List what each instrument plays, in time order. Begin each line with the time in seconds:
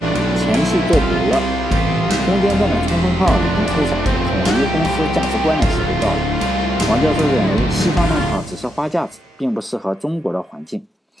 Already playing: picked electric bass A1, distorted electric guitar D2 A2, overdriven electric guitar A2 D3 A3 D4 F4, lead electric guitar D4
0.14 picked electric bass B1, overdriven electric guitar A2 D3 A3 F4, ride
0.53 overdriven electric guitar D3 A3 F4, lead electric guitar E4, ride
0.93 picked electric bass C2, overdriven electric guitar C3 G3 C4 G4 C5, lead electric guitar F4, kick, ride
1.31 picked electric bass C2, overdriven electric guitar G4 C5, ride
1.36 overdriven electric guitar C4
1.71 picked electric bass A1, overdriven electric guitar G3 C4 G4, kick, ride
1.75 overdriven electric guitar C5
2.09 picked electric bass C2, distorted electric guitar C3 G3, overdriven electric guitar C4 G4 C5, snare, ride
2.49 picked electric bass E1, overdriven electric guitar G3 C4 G4 C5, ride
2.88 overdriven electric guitar C4 G4 C5, ride
3.27 picked electric bass F1, overdriven electric guitar F2 C3 F3 A3 C4, lead electric guitar D4, kick, ride
3.31 overdriven electric guitar F4
3.66 picked electric bass F1, overdriven electric guitar A3 C4 F4, lead electric guitar D4, ride
3.70 overdriven electric guitar F3
4.06 picked electric bass F1, overdriven electric guitar F3 A3 C4 F4, lead electric guitar C4, kick, ride
4.44 picked electric bass C2, distorted electric guitar F2 C3, overdriven electric guitar F3 A3 C4 F4, lead electric guitar G4, snare, ride
4.83 picked electric bass C2, overdriven electric guitar F3 A3 C4 F4, ride
5.23 overdriven electric guitar F3 A3 C4 F4, ride
5.60 picked electric bass D1, overdriven electric guitar D2 A2 D3 A3 C4 F4, lead electric guitar F4, kick, ride
5.99 picked electric bass D1, overdriven electric guitar D3 A3 C4 F4, ride
6.39 picked electric bass C2, overdriven electric guitar D3 A3 C4 F4, ride
6.78 picked electric bass D1, distorted electric guitar D2 A2, overdriven electric guitar D3 A3 C4 F4, snare, ride
7.16 picked electric bass D1, overdriven electric guitar D3 A3 C4 F4, ride
7.56 overdriven electric guitar D3 A3 C4 F4, kick
7.79 snare
7.96 picked electric bass D1, overdriven electric guitar D2 A2 D3, lead electric guitar F4, kick, open hi-hat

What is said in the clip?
前戏做足了。攻坚战的冲锋号已经吹响，统一公司价值观的时候到了。王教授认为，西方那套只是花架子，并不适合中国的环境。